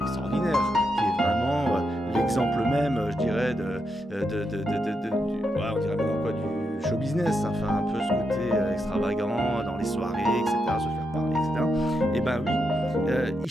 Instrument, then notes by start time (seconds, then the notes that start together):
grand piano
Already playing: C2 D#6
0.32 G#3 C4 G#4
0.54 C6
0.75 A#5
0.98 G#5
1.19 F2 F5
1.66 F3 C4 G#4 G#5
2.15 C#2 F3 A#3 A#4 G5
2.39 F5
2.65 D#2 F5
3.18 G3 A#3 A#4 D#5
4.21 G#1 C5
4.66 G#3 C4 G#4 F5
5.12 G#3 C4 G#4 D#5
5.43 C#5
5.55 G#1 C5
5.76 A#4
5.99 A#3 D#4 G4 C#5
6.42 A#3 D#4 G4
6.84 G#1 D#5
7.26 G#3 C4 G#4 G#5
7.68 G#3 C4 G#4 G5
8.00 F5
8.10 C2 D#5
8.30 C5
8.51 G#3 C4 G#4 D#5
8.95 G#3 C4 G#4
9.38 C#2 F5
9.81 G#3 A#3 F4
10.14 G#5
10.25 G#3 A#3 F4 A#5
10.47 G#5
10.68 D#2 G5
11.13 D#3 A#3 D#4
11.35 A#5
11.58 D#3 A#3 D#4
12.01 F2 D#3 G#3 C4 C5
12.47 D#2 D#3 G#3 C4 F5
12.70 D#5
12.83 C5
12.94 D#2 D#3 G3 C#4 A#4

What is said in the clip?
est extraordinaire, qui est vraiment euh, l'exemple même, euh, je dirais, de, de, de- de- de- de- du, ouais, on dirait maintenant quoi, du show business, enfin un peu ce côté extravagant dans les soirées, etc., se faire parler, etc. Et ben oui, euh, il